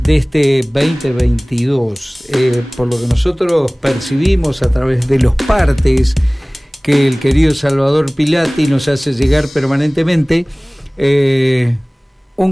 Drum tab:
CC |--------|--------|--------|--------|
HH |x-xxxxxx|x-xoxxxo|x-xxxxxx|x-xxxxxx|
CP |----x---|----x---|----x---|----x---|
SD |----o---|----o---|----o---|----o---|
BD |o-----o-|--------|o-----o-|o--o-ooo|

CC |--------|--------|x-------|--------|
HH |x-xxxxxx|x-xxxxxx|--------|--------|
CP |----x---|----x---|--------|--------|
SD |----o---|----o---|--------|--------|
BD |o-----o-|--------|o-------|--------|